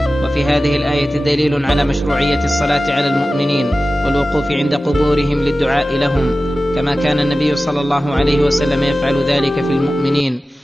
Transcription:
Already playing: C2 C3 C4 D4 E4 A#4 C5
0.06 C5
0.45 C3 C4 D4 E4 D5
0.49 A#4
1.67 G1 G3 D4 F4 A4 A#4 D5
1.71 C5
2.10 F5
2.33 D2
2.51 F5
2.62 G1
3.12 G3 D4 F4 A4 A#4 C5
3.32 D5
3.72 G1 F5
4.50 F3 C4 D#4 G4 C5
4.93 F1 A4
5.29 A4
5.35 A#4
5.76 C5
6.12 F1 F3 C4 D#4 G4 A4
6.16 A4
6.56 A4
6.94 F3 C4 D#4 G4 C5
6.98 C5
8.13 F3 C4 A#4
8.17 F1 D#4 G4 A4
8.59 C5
9.39 G4
9.60 F3 C4 D#4 G4
9.64 A4
9.80 A4

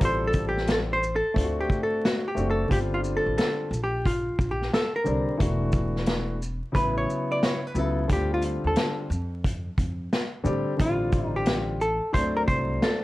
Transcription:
0.00 A1 G3 C4 F4 A4, kick, closed hi-hat
0.05 C5
0.27 A4
0.33 kick, closed hi-hat, shaker
0.49 G4
0.57 snare
0.67 snare, closed hi-hat
0.72 A4
0.93 C5
1.03 shaker
1.16 A4
1.34 D2 A3 C4 D4 F4, kick, closed hi-hat
1.44 F#4
1.61 G4
1.70 kick, shaker
1.83 A4
2.05 F#4, snare, closed hi-hat
2.28 G4
2.35 F#1 A3 C4 D4 F#4, shaker
2.51 A4
2.68 G1 D3 G3 C4 F4, kick, closed hi-hat
2.72 G4
2.94 F4
3.04 shaker
3.17 A4
3.26 A1
3.38 A4, snare, closed hi-hat
3.71 A#1, shaker
3.84 G4
4.05 F4, kick, closed hi-hat
4.39 A#1, kick, shaker
4.51 G4
4.62 snare
4.74 A4, snare, closed hi-hat
4.96 A#4
5.04 C2 D3 G3 C4 D4, shaker
5.37 E1 E3 A3 D4 F#4, kick, closed hi-hat
5.72 kick, closed hi-hat, shaker
5.96 snare
6.06 snare, closed hi-hat
6.42 shaker
6.72 A1 C#3 F#3 B3 E4 B4, kick, closed hi-hat
6.98 C#5
7.10 shaker
7.32 D5
7.43 C#5, snare, closed hi-hat
7.67 B4
7.74 C#2 C#3 F#3 B3 E4, shaker
7.79 A4
8.08 D2 D3 G3 C4 F4, kick, closed hi-hat
8.13 G4
8.34 F4
8.42 closed hi-hat, shaker
8.64 D#2 A4
8.76 snare, closed hi-hat
9.10 F2, shaker
9.44 kick, closed hi-hat
9.78 F2, kick, closed hi-hat, shaker
10.13 snare, closed hi-hat
10.44 A2 D3 G3 C4 G4, shaker
10.77 A1 D3 G3 C4 E4, kick, closed hi-hat
10.81 F4
10.87 F4
11.12 kick, closed hi-hat, shaker
11.36 G4
11.46 snare, closed hi-hat
11.81 A4, shaker
12.13 D2 F#3 A3 C4 D4 C5, kick, closed hi-hat
12.37 A#4
12.48 C2 C5, kick, closed hi-hat, shaker
12.82 A4, snare, closed hi-hat

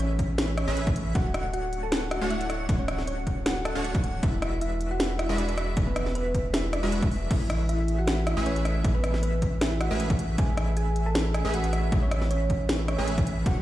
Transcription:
Already playing: A1 A3 C#4 G#4 B4 E5
0.00 C#4 C#5
0.19 kick, closed hi-hat
0.38 C#4 C#5, snare, closed hi-hat
0.57 C#4 C#5, cross-stick, closed hi-hat
0.68 A1 A3 C#4 G#4 B4 E5
0.77 closed hi-hat
0.87 kick, closed hi-hat
0.96 closed hi-hat
1.15 D1 A3 D4 F#4 C#5 F#5, kick, closed hi-hat
1.34 cross-stick, closed hi-hat
1.54 F#4 F#5, closed hi-hat
1.73 closed hi-hat
1.83 A4 A5
1.92 snare, closed hi-hat
2.11 F#4 F#5, cross-stick, closed hi-hat
2.21 D1 A3 D4 F#4 C#5 F#5
2.30 E4 E5, closed hi-hat
2.41 closed hi-hat
2.50 cross-stick, closed hi-hat
2.69 D1 A3 D4 F#4 C#5 F#5, kick, closed hi-hat
2.79 C#4 C#5
2.88 cross-stick, closed hi-hat
2.98 snare
3.07 C#4 C#5, closed hi-hat
3.27 kick, closed hi-hat
3.46 F#4 F#5, snare, closed hi-hat
3.65 A4 A5, cross-stick, closed hi-hat
3.75 D1 A3 D4 F#4 C#5 F#5
3.84 closed hi-hat
3.95 kick, closed hi-hat
4.04 closed hi-hat
4.23 E1 G#3 D4 E4 F#4 B4 E5, kick, closed hi-hat
4.42 cross-stick, closed hi-hat
4.61 E4 E5, closed hi-hat
4.81 closed hi-hat
4.91 F#4 F#5
5.00 snare, closed hi-hat
5.19 E4 E5, cross-stick, closed hi-hat
5.29 E1 G#3 D4 F#4 B4 E5
5.38 D4 D5, closed hi-hat
5.49 closed hi-hat
5.58 cross-stick, closed hi-hat
5.77 E1 G#3 D4 F#4 B4 E5, kick, closed hi-hat
5.87 B3 B4
5.96 cross-stick, closed hi-hat
6.06 snare
6.15 B3 B4, closed hi-hat
6.35 kick, closed hi-hat
6.54 E4 E5, snare, closed hi-hat
6.73 D4 D5, cross-stick, closed hi-hat
6.83 E1 G#3 D4 F#4 B4 E5
6.92 closed hi-hat
7.02 kick, closed hi-hat
7.11 open hi-hat
7.30 A1 A3 C#4 E4 G#4 B4 E5, kick, closed hi-hat, crash
7.50 cross-stick, closed hi-hat
7.69 E4 E5, closed hi-hat
7.88 closed hi-hat
7.99 F#4 F#5
8.07 snare, closed hi-hat
8.27 E4 E5, cross-stick, closed hi-hat
8.37 A1 A3 C#4 G#4 B4 E5
8.46 C#4 C#5, closed hi-hat
8.56 closed hi-hat
8.65 cross-stick, closed hi-hat
8.84 A1 A3 C#4 G#4 B4 E5, kick, closed hi-hat
8.95 B3 B4
9.04 cross-stick, closed hi-hat
9.14 snare
9.23 B3 B4, closed hi-hat
9.42 kick, closed hi-hat
9.61 E4 E5, snare, closed hi-hat
9.81 F#4 F#5, cross-stick, closed hi-hat
9.91 A1 A3 C#4 G#4 B4 E5
10.00 closed hi-hat
10.10 kick, closed hi-hat
10.19 closed hi-hat
10.38 A1 A3 C#4 G#4 B4 E5 G#5, kick, closed hi-hat
10.57 cross-stick, closed hi-hat
10.77 G#4 G#5, closed hi-hat
10.96 closed hi-hat
11.06 A4 A5
11.15 snare, closed hi-hat
11.34 G#4 G#5, cross-stick, closed hi-hat
11.45 A1 A3 C#4 G#4 B4 E5
11.54 F#4 F#5, closed hi-hat
11.64 closed hi-hat
11.73 cross-stick, closed hi-hat
11.92 A1 A3 C#4 G#4 B4 E5, kick, closed hi-hat
12.02 C#4 C#5
12.11 cross-stick, closed hi-hat
12.22 snare
12.31 C#4 C#5, closed hi-hat
12.50 kick, closed hi-hat
12.69 C#4 C#5, snare, closed hi-hat
12.88 C#4 C#5, cross-stick, closed hi-hat
12.98 A1 A3 C#4 G#4 B4 E5
13.08 closed hi-hat
13.18 kick, closed hi-hat
13.27 closed hi-hat
13.46 D1 A3 D4 F#4 C#5 F#5, kick, closed hi-hat, ride

